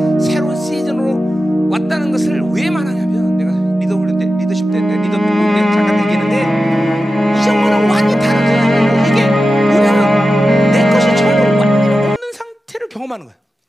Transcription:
0.00 4.72 D#3 medium
0.00 12.16 F#3 medium
0.00 6.81 A#3 medium
0.00 12.16 D#4 medium
0.00 4.73 F#4 medium
4.70 6.43 G#3 loud
4.70 12.16 C#5 medium
5.79 12.16 C#3 medium
6.37 12.16 G#3 medium
6.42 7.03 E3 medium
7.02 8.14 G#3 loud
7.38 12.16 D#5 medium
8.13 9.29 A#3 loud
9.30 10.49 G#3 loud
10.47 11.65 A#3 loud
11.63 12.16 G#3 medium

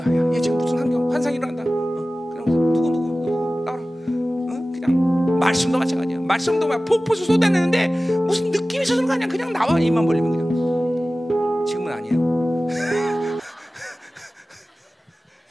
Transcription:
0.06 2.43 E3 medium
0.06 0.46 B3 medium
0.45 0.86 G#4 medium
0.86 1.66 B3 medium
1.66 2.46 G#4 medium
2.47 4.84 E3 medium
2.47 3.27 B3 medium
3.27 4.07 G#4 medium
4.08 4.88 B3 medium
4.87 7.24 F3 medium
4.87 5.28 C4 medium
5.28 5.68 A4 medium
5.68 6.48 C4 medium
6.47 7.28 A4 medium
7.29 9.66 F3 medium
7.29 8.09 C4 medium
8.09 8.89 A4 medium
8.89 9.69 C4 medium
9.69 12.07 E3 medium
9.69 10.09 B3 medium
10.10 10.50 G#4 medium
10.50 11.31 B3 medium
11.30 12.11 G#4 medium
12.11 13.40 E3 medium
12.11 12.91 B3 medium
12.91 13.40 G#4 medium

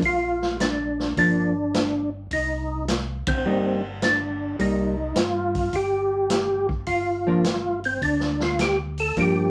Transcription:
0.02 1.12 A#1 medium
0.02 0.57 F4 medium
0.02 kick soft
0.02 open hi-hat soft
0.42 snare soft
0.60 1.13 D4 medium
0.60 snare medium
0.60 closed hi-hat soft
1.00 snare soft
1.17 2.27 G1 medium
1.17 1.52 F3 soft
1.17 1.52 A#3 soft
1.17 1.52 D4 medium
1.17 2.10 D4 medium
1.17 kick soft
1.17 open hi-hat soft
1.74 snare medium
1.74 closed hi-hat soft
2.31 3.23 C2 medium
2.31 2.85 D#4 medium
2.31 kick soft
2.31 open hi-hat soft
2.88 snare medium
2.88 closed hi-hat soft
3.27 3.44 A#1 medium
3.27 3.81 C4 medium
3.27 kick medium
3.27 ride medium
3.44 4.55 G1 medium
3.44 3.81 G3 medium
3.44 3.81 A#3 medium
3.44 3.81 D#4 medium
4.02 4.56 D4 medium
4.02 snare medium
4.02 closed hi-hat medium
4.59 5.13 C2 medium
4.59 4.94 G3 soft
4.59 4.95 A#3 soft
4.59 4.95 D#4 soft
4.59 5.19 D#4 medium
4.59 kick soft
4.59 open hi-hat soft
5.15 5.69 G2 medium
5.15 5.76 F4 medium
5.15 snare medium
5.15 closed hi-hat soft
5.55 kick soft
5.55 open hi-hat soft
5.73 6.84 G1 medium
5.73 6.67 G4 medium
5.73 kick soft
5.73 open hi-hat soft
6.30 snare medium
6.30 closed hi-hat medium
6.69 kick medium
6.87 7.98 G1 medium
6.87 7.80 F4 medium
6.87 kick soft
6.87 open hi-hat soft
7.27 7.43 F3 medium
7.27 7.44 A#3 medium
7.27 7.44 D4 medium
7.44 snare medium
7.44 closed hi-hat medium
7.84 8.02 C4 medium
7.84 open hi-hat soft
8.02 9.12 D2 medium
8.02 8.43 D4 medium
8.02 kick soft
8.02 open hi-hat soft
8.20 snare soft
8.40 8.61 F4 medium
8.40 snare soft
8.59 8.78 G4 medium
8.59 snare medium
8.59 closed hi-hat soft
8.98 9.18 A4 medium
8.98 open hi-hat soft
9.16 9.50 G2 medium
9.16 9.50 F3 soft
9.16 9.50 A#3 soft
9.16 9.50 D4 medium
9.16 9.50 G4 medium
9.16 kick soft
9.16 open hi-hat soft

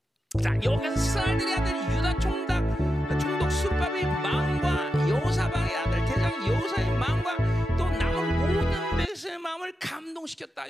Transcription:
0.35 0.60 A1 medium
0.35 2.77 C#4 medium
0.35 2.77 E4 medium
0.35 2.77 A4 medium
0.65 0.78 A1 medium
0.96 1.21 A1 medium
1.26 1.39 A1 loud
1.57 1.70 A1 medium
1.88 2.13 A1 medium
2.18 2.31 A1 medium
2.49 2.74 A1 medium
2.80 3.05 D2 medium
2.80 5.22 D3 medium
2.80 5.22 D4 medium
2.80 5.22 F#4 medium
2.80 7.66 A4 medium
2.80 5.22 A5 medium
3.10 3.23 D2 medium
3.41 3.66 D2 medium
3.71 3.84 D2 loud
4.02 4.15 D2 medium
4.33 4.58 D2 medium
4.63 4.76 D2 medium
4.94 5.19 D2 loud
5.24 5.50 A1 loud
5.24 9.05 E4 medium
5.24 7.67 C#5 medium
5.55 5.68 A1 medium
5.86 6.11 A1 medium
6.16 6.29 A1 loud
6.47 6.59 A1 medium
6.77 7.03 A1 medium
7.08 7.21 A1 medium
7.39 7.64 A1 loud
7.69 7.95 E1 medium
7.69 9.05 E3 medium
7.69 9.05 G#4 medium
7.69 9.05 B4 medium
7.69 9.05 B5 medium
8.00 8.13 E1 loud
8.30 8.56 E1 medium
8.61 8.74 E1 loud
8.92 9.05 E1 medium

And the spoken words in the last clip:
자 여호와께서 스알들의 아들 유다 총독 총독 수르바벨 마음과 여호사방의 아들 대장 여호사의 마음과 또 남은 모든 백성의 마음을 감동시켰다.